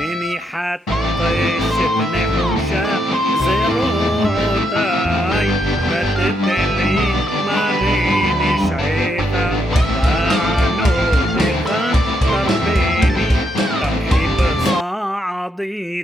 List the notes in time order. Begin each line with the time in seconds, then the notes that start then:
Already playing: E5
0.87 A1 A2 E3 A3 C4 E4 A4 C5
0.92 D5
1.15 A1 E3 A3 C4 E4
1.30 G1 A3 C4 E4
1.44 A2 E3 A3 C4 E4
1.59 A1
1.71 E3 A3 C4 C5
1.75 E4
1.87 muted overdriven electric guitar stroke
2.00 E5
2.14 A1 A3 C4 E4
2.28 A1 E3 A3 C4 E4
2.42 muted overdriven electric guitar stroke
2.56 D2 A2 E3 A3 C4 E4
2.85 D5
2.97 A3 C4 E4
3.10 A2 E3 A3 C4 E4 G4
3.14 C5
3.38 C2 E3 A3 C4 E4
3.42 C5
3.53 A3 C4 E4
3.66 A2 E3 A3 C4 E4
3.70 D5
3.82 E2
3.94 E3 A3 C4 E4
4.08 muted overdriven electric guitar stroke
4.24 G2 E5
4.35 A1 A3 C4 E4
4.48 E3 A3 C4 E4
4.63 muted overdriven electric guitar stroke
4.76 A2 E3 A3 C4 E4
5.05 E2
5.17 A3 C4 E4
5.30 G1 G2 D3 G3 B3 D4 D5 G5
5.35 B4
5.58 G1 D3 G3 B3 D4
5.73 E1 G3 B3 D4
5.87 G2 D3 G3 B3 D4
6.03 G1
6.16 D3 G3 B3 D4 F5
6.29 muted overdriven electric guitar stroke
6.44 E5
6.55 G1 G3 B3 D4
6.69 G1 D3 G3 B3 D4
6.84 muted overdriven electric guitar stroke
6.96 B1 G2 D3 G3 B3 D4
7.06 D5
7.28 D5
7.38 G3 B3 D4
7.51 G2 D3 G3 B3 D4
7.56 B4
7.80 B1 D3 G3 B3 D4
7.93 G3 B3 D4
8.08 G2 D3 G3 B3 D4
8.22 D2
8.36 D3 G3 B3 D4
8.51 muted overdriven electric guitar stroke
8.63 E2
8.77 G1 B3 D4
8.82 G3
8.91 D3 G3 B3 D4
9.06 muted overdriven electric guitar stroke
9.18 G1 G2 D3 G3 B3 D4
9.46 A1
9.60 G3 B3 D4
9.73 A1 A2 E3 A3 C4 E4 A4 C5 E5, kick, ride
10.02 A1 E3 A3 C4 E4, kick, ride
10.13 G1 C4 E4
10.18 A3
10.28 A2 E3 A3 C4 E4, snare, ride
10.35 D5
10.43 A1
10.53 E3 A3 C4 D5
10.58 E4, kick, ride
10.70 muted overdriven electric guitar stroke
10.82 F5, kick, ride
10.97 A1 A3 C4 E4
11.10 A1 E3 A3 C4 E4, kick, ride
11.25 muted overdriven electric guitar stroke
11.38 D2 A2 E3 A3 C4 E4, snare, ride
11.67 E5, ride
11.78 A3 C4 E4
11.92 A2 E3 A3 C4 E4 D5, kick, ride
12.19 C2 E3 A3 C4 E4, kick, ride
12.23 D5
12.28 C5
12.33 A3 C4 E4 D5
12.46 A2 E3 A3 C4 E4 E5, snare, ride
12.62 E2
12.73 E3 A3 C4 E4, kick, ride
12.88 muted overdriven electric guitar stroke
13.01 G2 G5, kick, ride
13.10 A5
13.14 A1 A3 C4 E4 G5
13.28 E3 A3 C4 E4, kick, ride
13.42 muted overdriven electric guitar stroke
13.55 A2 E3 A3 C4 E4, snare, ride
13.83 A1, ride
13.97 A3 C4 E4
14.11 G1 G2 D3 G3 C4 D4 G4 C5 D5, kick, ride
14.38 G1 D3 G3 C4 D4, kick, ride
14.51 E1 G3 C4 D4
14.65 G2 D3 G3 C4 D4, snare, ride
14.72 C5